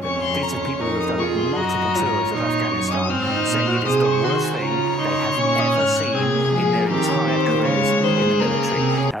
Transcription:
0.03 cello F2, viola C#4, violin C#5 C#6
0.23 violin C6
0.42 viola C#4, violin A#5
0.62 violin C6
0.80 cello F2, viola D#4, violin A#4 C#6
1.00 violin D#6
1.18 viola F4, violin G#4 C#6
1.38 violin C6
1.57 cello F#2, viola F#4, violin D#5 A#5
1.95 cello G#2, viola F4, violin C#5
2.33 cello A#2, viola D#4, violin C6
2.71 cello F#2, violin C#6
2.91 viola C#4, violin D#6
3.09 cello G#2, viola C4, violin C5 F6
3.30 viola D#4
3.48 cello A#2
3.67 viola F#4
3.85 cello C3, viola G#4, violin C5 D#6
4.05 violin C#6
4.24 cello D#3, viola F#4, violin C6
4.43 violin G#5
4.61 cello C#3, viola F4, violin C#5 A#5
5.00 viola D#4, violin C6
5.38 cello A#2, viola C#4, violin C#6
5.59 violin D#6
5.77 cello G#2, violin F6
5.96 violin F#6
6.14 cello C3, viola C4, violin G#4 G#6
6.33 viola A#3
6.52 cello F3, viola G#3, violin G#4
6.71 viola A#3
6.89 cello D#3, viola C4, violin G4 A#4
7.08 viola C#4
7.27 viola C4, violin C5
7.47 viola A#3
7.65 cello C#3, viola G#3, violin F4 C#5
8.03 cello D#3, violin G#4 C5
8.40 cello C#3, viola A#3, violin A#4
8.79 cello C3, viola C4
8.97 viola C#4, violin G#4

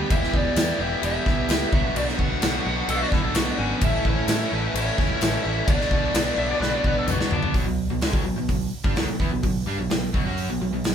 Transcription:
0.09 picked electric bass E1, overdriven electric guitar E2 B2 E3 G3 B3 E4 G4, tonewheel organ B3 G4 E5, lead electric guitar E5, kick, crash
0.23 snare
0.33 picked electric bass E1, overdriven electric guitar E3 G3 B3 E4 G4, lead electric guitar D5, kick
0.56 picked electric bass E2, overdriven electric guitar E3 G3 B3 E4 G4, snare, tambourine, crash
0.78 picked electric bass E1, overdriven electric guitar E3 G3 B3 E4 G4, lead electric guitar E5
1.02 picked electric bass E1, overdriven electric guitar E2 B2 E3 G3 B3 E4 G4, lead electric guitar E5, crash
1.25 picked electric bass B1, overdriven electric guitar E3 G3 B3 E4 G4, kick, snare
1.49 picked electric bass C#2, overdriven electric guitar E3 G3 B3 E4 G4, snare, tambourine, crash
1.72 picked electric bass B1, overdriven electric guitar B2 F#3 B3 D4 F#4, tonewheel organ B3 F#4 D5, kick
1.95 picked electric bass B1, overdriven electric guitar B2 F#3 B3 D4 F#4, lead electric guitar D5, crash
2.08 snare
2.18 picked electric bass B1, overdriven electric guitar B3 D4 F#4, lead electric guitar F#5, kick
2.42 picked electric bass B1, overdriven electric guitar B2 F#3 B3 D4 F#4, snare, tambourine, crash
2.65 picked electric bass B1, overdriven electric guitar B3 D4 F#4
2.88 picked electric bass B1, overdriven electric guitar B2 F#3 B3 D4 F#4, electric slide guitar A4, crash
3.03 electric slide guitar F#4
3.12 picked electric bass B1, overdriven electric guitar B2 F#3 B3 D4 F#4, electric slide guitar E4, kick, snare
3.24 electric slide guitar A4
3.34 picked electric bass B1, overdriven electric guitar F#3 B3 D4 F#4, electric slide guitar F#4, snare, tambourine, crash
3.58 picked electric bass G#1, overdriven electric guitar B3 D4 F#4, electric slide guitar C#4
3.80 picked electric bass A1, overdriven electric guitar A2 E3 A3 C#4 E4, tonewheel organ A3 E4 C#5, kick, crash
3.84 overdriven electric guitar A4, lead electric guitar E5
4.04 picked electric bass A1, overdriven electric guitar A3 C#4 E4 A4, lead electric guitar C#5, kick
4.28 picked electric bass A2, overdriven electric guitar A2 E3 A3 C#4 E4 A4, snare, tambourine, crash
4.52 picked electric bass A1, overdriven electric guitar A3 C#4 E4 A4, lead electric guitar B4
4.74 picked electric bass A1, overdriven electric guitar A2 E3 A3 C#4 E4 A4, lead electric guitar C#5, crash
4.98 picked electric bass E1, overdriven electric guitar A2 E3 A3 C#4 E4 A4, kick, snare
5.21 picked electric bass A1, overdriven electric guitar E3 A3 C#4 E4 A4, snare, tambourine, crash
5.44 picked electric bass A1, overdriven electric guitar A3 C#4 E4, lead electric guitar E5
5.67 picked electric bass B1, overdriven electric guitar B2 F#3 B3 D4 F#4, tonewheel organ B3 F#4 D5, lead electric guitar D5, kick, crash
5.81 snare
5.91 picked electric bass B1, overdriven electric guitar F#3 B3 D4 F#4, kick
6.14 picked electric bass B1, overdriven electric guitar B2 F#3 B3 D4 F#4, snare, tambourine, crash
6.37 picked electric bass B1, overdriven electric guitar F#3 B3 D4 F#4, electric slide guitar E5
6.51 electric slide guitar D5
6.60 picked electric bass B1, overdriven electric guitar B2 F#3 B3 D4 F#4, electric slide guitar B4, snare
6.76 electric slide guitar D5
6.84 picked electric bass B1, overdriven electric guitar B2 F#3 B3 D4 F#4, electric slide guitar B4, kick
6.99 electric slide guitar A4
7.07 picked electric bass B1, overdriven electric guitar B2 F#3 B3 D4 F#4, electric slide guitar F#4, mid tom, tambourine
7.21 snare
7.30 picked electric bass F#2, overdriven electric guitar F#3 B3 D4, electric slide guitar D4, floor tom
7.43 floor tom
7.54 picked electric bass B1, overdriven electric guitar B2 F#3, kick, open hi-hat
7.66 picked electric bass B1, overdriven electric guitar B2 F#3
7.90 picked electric bass B1, overdriven electric guitar B2 F#3
8.01 picked electric bass C#2, overdriven electric guitar C#3 G#3, snare, open hi-hat
8.13 picked electric bass B1, overdriven electric guitar B2 F#3, kick
8.25 picked electric bass B1, overdriven electric guitar B2 F#3
8.36 picked electric bass B1, overdriven electric guitar B2 F#3
8.48 picked electric bass B1, overdriven electric guitar B2 F#3, kick, open hi-hat
8.84 picked electric bass G2, overdriven electric guitar G3 D4, kick
8.96 picked electric bass B1, overdriven electric guitar B2 F#3, snare, open hi-hat
9.07 picked electric bass B1, overdriven electric guitar B2 F#3
9.19 picked electric bass E2, overdriven electric guitar E3 B3, kick
9.32 picked electric bass B1, overdriven electric guitar B2 F#3
9.43 picked electric bass B1, overdriven electric guitar B2 F#3, kick, open hi-hat
9.66 picked electric bass G2, overdriven electric guitar G3 D4
9.78 picked electric bass B1, overdriven electric guitar B2 F#3
9.90 picked electric bass B1, overdriven electric guitar B2 F#3, snare, open hi-hat
10.14 picked electric bass B1, overdriven electric guitar B2 F#3, kick
10.24 picked electric bass F#2, overdriven electric guitar F#3 C#4 F#4
10.38 open hi-hat
10.48 picked electric bass B1, overdriven electric guitar B2 F#3
10.60 picked electric bass B1, overdriven electric guitar B2 F#3
10.71 picked electric bass B1, overdriven electric guitar B2 F#3
10.83 picked electric bass B1, overdriven electric guitar B2 F#3, snare, open hi-hat

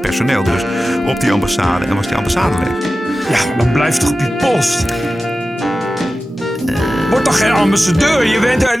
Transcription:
Already playing: tonewheel organ F3 D#4 G4 A4, tine electric piano G3 C4 F4 C5
0.03 tine electric piano G3 C4, tenor saxophone F#4, closed hi-hat
0.07 tine electric piano F4 A4, tenor saxophone G4, muted nylon-string guitar stroke, maracas
0.27 nylon-string guitar C4, closed hi-hat, maracas
0.44 baritone saxophone A#2, tine electric piano G3 C4 F4 A4, tonewheel organ A3 A#3 D4, kick, closed hi-hat, maracas
0.49 tenor saxophone F4
0.69 maracas
0.84 nylon-string guitar C4, closed hi-hat, maracas
1.05 tine electric piano G3 C4 F4 G4, maracas
1.16 tine electric piano A4
1.24 nylon-string guitar D4, finger snap, snare, closed hi-hat, maracas
1.27 finger snap
1.47 maracas
1.64 baritone saxophone C3, muted nylon-string guitar stroke, kick, closed hi-hat
1.86 nylon-string guitar D4, maracas
2.04 tenor saxophone F4, closed hi-hat, maracas
2.25 nylon-string guitar F4, kick, maracas
2.42 baritone saxophone D3, tine electric piano G3 C4 F4 G#4, muted nylon-string guitar stroke, kick, closed hi-hat, maracas
2.46 tenor saxophone A4
2.52 tine electric piano A4
2.65 nylon-string guitar F4, closed hi-hat, maracas
2.81 finger snap, snare, closed hi-hat, maracas
2.85 finger snap
3.05 nylon-string guitar D4, maracas
3.22 baritone saxophone G2, tenor saxophone G4, muted nylon-string guitar stroke, open hi-hat, maracas
3.43 nylon-string guitar C4, closed hi-hat, maracas
3.60 tonewheel organ A#2 C3 G3 D#4, baritone saxophone C3, tine electric piano F3 A#3 D#4, tenor saxophone F4, kick, closed hi-hat, maracas
3.64 tine electric piano G4
3.85 maracas
4.00 nylon-string guitar D4, kick, closed hi-hat, maracas
4.22 tine electric piano F3 A#3 D#4 A#4, maracas
4.40 nylon-string guitar D#4, finger snap, snare, closed hi-hat, maracas
4.43 finger snap
4.62 maracas
4.79 baritone saxophone A#2, muted nylon-string guitar stroke, kick, closed hi-hat
5.02 nylon-string guitar D#4, maracas
5.20 tenor saxophone F4, closed hi-hat, maracas
5.40 maracas
5.57 baritone saxophone G2, tine electric piano F3 A#3 D#4 G4, nylon-string guitar D4, closed hi-hat, maracas
5.63 tenor saxophone A4
5.81 closed hi-hat, maracas
5.97 nylon-string guitar C4, finger snap, snare, closed hi-hat, maracas
6.01 finger snap
6.20 maracas
6.37 tine electric piano F3 A#3 D#4 G4, tenor saxophone A#4, muted nylon-string guitar stroke, open hi-hat, maracas
6.59 nylon-string guitar C4, closed hi-hat, maracas
6.74 baritone saxophone C2, tonewheel organ C3 D4 E4 A4, tine electric piano E3 A3 D4, tenor saxophone G#4, kick, closed hi-hat, maracas
6.80 tine electric piano G4, tenor saxophone A4
7.01 maracas
7.16 nylon-string guitar C4, closed hi-hat, maracas
7.37 tine electric piano E3 A3 D4 E4, maracas
7.56 nylon-string guitar D4, finger snap, snare, closed hi-hat, maracas
7.78 maracas
7.95 baritone saxophone D2, tenor saxophone D5, muted nylon-string guitar stroke, kick, closed hi-hat
8.18 nylon-string guitar D4, maracas
8.31 tenor saxophone B4, closed hi-hat
8.36 tenor saxophone C5, maracas
8.56 nylon-string guitar E4, kick, maracas

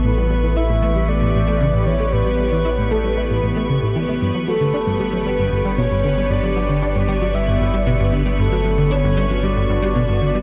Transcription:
Already playing: sub bass A1, ambient pad E3 B3 B4, synth texture C#6
0.04 analog synth bass A2, ambient pad G4, soft synth lead B4
0.17 analog synth bass G3
0.30 analog synth bass G3
0.43 analog synth bass E3
0.56 analog synth bass E4, soft synth lead E5
0.69 analog synth bass A2
0.82 analog synth bass A3
0.96 analog synth bass G3
1.08 analog synth bass A3, soft synth lead D5
1.22 analog synth bass A2
1.35 analog synth bass A2
1.48 analog synth bass A3
1.61 analog synth bass C#3
1.74 analog synth bass A2
1.86 analog synth bass E3, soft synth lead C#5
2.00 analog synth bass A3
2.13 analog synth bass A2, soft synth lead B4
2.26 analog synth bass G3
2.39 analog synth bass G3
2.52 analog synth bass E3
2.65 analog synth bass E4
2.78 analog synth bass A2
2.91 analog synth bass A3, soft synth lead A4
3.04 analog synth bass G3
3.17 analog synth bass A3, soft synth lead B4
3.30 analog synth bass A2
3.43 analog synth bass A2
3.56 analog synth bass A3
3.69 analog synth bass C#3
3.82 analog synth bass A2
3.95 analog synth bass E3
4.08 analog synth bass A3
4.21 sub bass G1, analog synth bass G2, ambient pad D3 G4
4.35 analog synth bass F#3
4.47 analog synth bass F#3, soft synth lead A4
4.61 analog synth bass D3
4.74 analog synth bass D4
4.87 analog synth bass G2
5.00 analog synth bass G3
5.13 analog synth bass F#3
5.26 analog synth bass G3, soft synth lead B4
5.39 analog synth bass G2
5.52 analog synth bass G2
5.65 analog synth bass G3
5.78 analog synth bass B2, soft synth lead C#5
5.91 analog synth bass G2
6.04 analog synth bass D3
6.17 analog synth bass G3
6.30 analog synth bass G2, soft synth lead D5
6.43 analog synth bass F#3
6.56 analog synth bass F#3
6.69 analog synth bass D3
6.82 analog synth bass D4
6.95 analog synth bass G2
7.08 analog synth bass G3
7.21 analog synth bass F#3
7.35 analog synth bass G3, soft synth lead E5
7.48 analog synth bass G2
7.61 analog synth bass G2
7.74 analog synth bass G3
7.87 analog synth bass B2
8.00 analog synth bass G2
8.13 analog synth bass D3
8.26 analog synth bass G3
8.39 analog synth bass G2, ambient pad F#4, soft synth lead A4
8.52 analog synth bass F#3
8.65 analog synth bass F#3
8.78 analog synth bass D3
8.91 analog synth bass D4, soft synth lead C#5
9.04 analog synth bass G2
9.17 analog synth bass G3
9.30 analog synth bass F#3
9.43 analog synth bass G3, soft synth lead D5
9.56 analog synth bass G2
9.69 analog synth bass G2
9.82 analog synth bass G3
9.95 analog synth bass B2
10.09 analog synth bass G2
10.22 analog synth bass D3
10.35 analog synth bass G3

